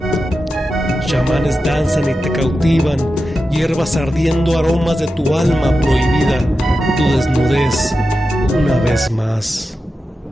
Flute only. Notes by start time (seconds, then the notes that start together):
Already playing: D#5
0.50 D#5
0.70 D#5
1.07 B4
1.27 B4
1.45 D#5
1.65 B4
1.84 B4
5.46 D#5
5.84 F#5
6.61 F#5
6.79 F#5
7.18 D#5
7.37 D#5
7.55 A5
7.75 D#5
7.92 F#5
8.49 C5
8.88 C#5